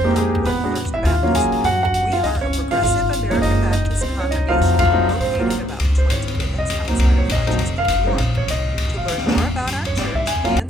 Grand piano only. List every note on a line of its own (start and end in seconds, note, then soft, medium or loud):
0.00 0.14 C4 medium
0.00 0.14 C5 medium
0.04 0.16 G#3 medium
0.04 0.43 A#3 medium
0.04 0.43 D#4 medium
0.04 0.43 G4 medium
0.17 0.44 G#3 medium
0.17 0.44 G#4 medium
0.46 0.62 B3 medium
0.46 0.95 B4 medium
0.63 0.74 G#3 medium
0.63 0.74 B3 medium
0.63 0.74 D4 medium
0.63 0.74 F#4 medium
0.94 1.05 E4 medium
0.94 1.05 E5 medium
1.06 1.22 F4 medium
1.06 1.36 F5 medium
1.23 1.62 F#3 medium
1.23 1.62 A#3 medium
1.23 1.62 C#4 medium
1.23 1.62 F4 medium
1.35 1.63 G#4 medium
1.35 1.65 G#5 medium
1.65 1.81 F#4 medium
1.65 1.82 F#5 medium
1.83 2.11 F#4 medium
1.83 2.13 F#5 loud
2.12 2.23 F4 medium
2.12 2.24 F5 medium
2.23 2.29 D#4 medium
2.23 2.28 D#5 medium
2.41 2.69 C#4 medium
2.41 2.72 C#5 medium
2.71 2.82 F4 medium
2.71 2.81 F5 loud
2.83 3.28 F4 medium
2.83 3.32 F5 medium
3.30 3.69 F3 medium
3.30 3.70 G#3 medium
3.30 3.70 A#3 medium
3.30 3.36 C#4 medium
3.30 3.42 D#4 medium
3.30 3.35 C#5 medium
3.42 3.70 D#4 medium
3.42 3.69 D#5 medium
3.71 4.00 D#4 medium
3.71 4.02 D#5 medium
4.01 4.19 C4 medium
4.01 4.18 C5 medium
4.19 4.31 C#4 medium
4.19 4.31 C#5 medium
4.31 4.48 D#4 medium
4.31 4.49 D#5 medium
4.48 4.89 F#3 medium
4.48 4.88 A3 medium
4.48 4.89 C4 medium
4.48 4.89 D#4 medium
4.48 4.77 F4 medium
4.48 4.76 F5 loud
4.79 5.07 F4 medium
4.79 5.06 F5 loud
4.91 5.07 F#3 medium
4.91 5.07 A3 medium
4.91 5.07 C4 medium
4.91 5.07 D#4 medium
5.20 5.38 C4 medium
5.20 5.64 C5 medium
5.39 5.49 F#3 medium
5.39 5.49 A#3 medium
5.39 5.49 C4 medium
5.39 5.49 F4 medium
5.98 6.09 C5 medium
6.11 6.55 C#5 medium
6.59 6.86 D#5 medium
6.87 7.26 F#3 soft
6.87 7.26 A#3 soft
6.87 7.26 C4 soft
6.87 7.27 D#4 medium
7.18 7.29 C#5 medium
7.32 7.75 D#5 medium
7.47 7.57 F#3 medium
7.47 7.57 A3 medium
7.47 7.57 C4 medium
7.47 7.57 D#4 medium
7.78 8.05 F5 loud
8.07 8.17 G#3 medium
8.07 8.17 C4 medium
8.07 8.17 C#4 medium
8.07 8.17 D#4 medium
8.37 8.48 C#5 medium
8.50 8.93 D#5 medium
8.97 9.24 F5 medium
9.26 9.36 G#3 medium
9.26 9.36 A#3 medium
9.26 9.36 B3 medium
9.26 9.37 D4 medium
9.86 9.97 C#5 medium
10.00 10.15 D5 medium
10.15 10.26 E5 medium
10.27 10.44 G#5 medium
10.44 10.55 F#3 medium
10.44 10.55 A#3 medium
10.44 10.55 C#4 medium
10.44 10.55 F4 medium
10.44 10.56 F5 medium